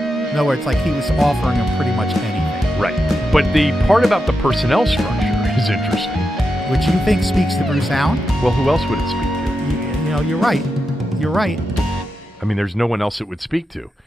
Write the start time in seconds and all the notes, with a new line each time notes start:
Already playing: G#3 A#3 D#4 A#4 D#5
0.24 D#3 A#3 D#4
0.48 A#3 D#4
0.71 F#1 F#3 A#3 C#4 F#4 D#5, kick, crash
1.08 D#2, kick
1.19 A#3 C#4 F#4 G#5, snare, clap, crash
1.32 A#1
1.42 F#2 C#4 F#4, kick
1.47 F#5
1.56 kick
1.67 kick, crash
2.13 A#3 C#4 F#4, snare, clap, crash
2.37 D#2 C#4 F#4
2.61 F#1 A#3 C#4 F#4 D#5, kick, crash
2.98 D#2, kick
3.08 A#3 C#4 F#4, snare, clap, crash
3.21 A#1
3.32 F#2 C#4 F#4, kick
3.45 kick
3.57 D#5, kick, crash
4.03 A#3 C#4 F#4, snare, clap, crash
4.27 G#1 D#3 G#3 A#3 D#4, kick
4.49 G#1 D#3 A#3 D#4 D#5, crash
4.86 F1, kick
4.96 D#3 A#3 D#4 G#5, snare, clap, crash
5.10 A#1
5.20 G#2 D#4 F#5, kick
5.24 A#3
5.33 kick
5.44 F5, kick, crash
5.69 F5
5.91 D#3 A#3 D#4 F#5, snare, clap, crash
6.13 F2 D#4 G#5
6.18 A#3
6.37 F#1 F#3 G#3 C#4 F#5, kick, crash
6.41 F#3 G#4
6.75 D#2, kick
6.85 F#3 G#3 C#4, snare, clap, crash
6.98 G#1
7.09 F#2 G#3 C#4, kick
7.22 kick
7.34 kick, snare
7.58 high tom
7.80 F#3 G#3 C#4, clap, mid tom
7.94 mid tom
8.05 D#2 G#3 C#4, floor tom
8.17 floor tom
8.27 F#1 F#3 A#3 C#4 A#4 A#5, kick, clap, crash
8.31 F#4
8.53 kick, crash
8.64 crash
8.76 kick, crash
8.88 crash
8.99 kick, crash
9.11 crash
9.23 kick, crash
9.35 crash
9.46 kick, crash
9.59 crash
9.70 kick, crash
9.82 crash
9.94 kick, crash
10.06 crash
10.17 kick, crash
10.29 crash
10.42 snare
10.54 snare
10.65 high tom
10.76 high tom
10.88 high tom
11.00 mid tom
11.12 mid tom
11.23 mid tom
11.34 mid tom
11.46 mid tom
11.58 floor tom
11.70 floor tom
11.76 F#1 A#3 C#4 A#5, kick, snare, crash
11.81 F#4